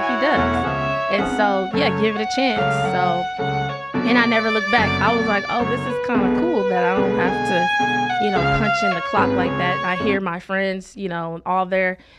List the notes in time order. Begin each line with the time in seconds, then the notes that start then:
Already playing: E4 F#4 C#5
0.02 G#5
0.09 F#5
0.35 E1 E2 E3 F#3 A3 C#4 F#4
0.63 C#2 C#3 F3 B3 C#4 G#4 E5
1.18 G#1 G#2 F3 B3 C#4 G#4 F#5
1.73 F#1 F#2 F#3 A3 C#4 A4 C#5
2.16 F#5
2.56 C#2 C#3 F#3 A3 C#4 A4 F5
2.83 F#1 F#2 F#3 A3 C#4 A4 F#5
3.38 C#2 C#3 F#3 A3 C#4 A4 F#5
3.69 C#5
3.94 B1 B2 D3 F#3 B3 F#4 D5
4.77 F#1 F#2 D3 F#3 B3 F#4
5.05 B1 B2 D3 F#3 B3 F#4
5.59 F#1 F#2 D3 F#3 B3 F#4 C#5
5.90 B4
6.14 B1 B2 D3 G#3 B3 G#4 B4
6.97 B1 B2 D3 G#3 B3 G#4
7.23 B1 B2 D3 G#3 B3 G#4 G#5
7.79 B1 B2 D3 G#3 B3 G#4
8.09 F#5
8.35 C#2 C#3 F3 G#3 C#4 G#4 F5
8.63 F5
8.91 C#5
9.16 G#1 G#2 F3 G#3 C#4 G#4 B4
9.44 C#2 C#3 F3 G#3 C#4 G#4 C#5
9.99 G#1 G#2 F3 G#3 C#4 G#4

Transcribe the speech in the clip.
he does. And so yeah give it a chance. So and I never looked back. I was like, oh, this is kind of cool that I don't have to, you know, punching the clock like that. And I hear my friends, you know, all their,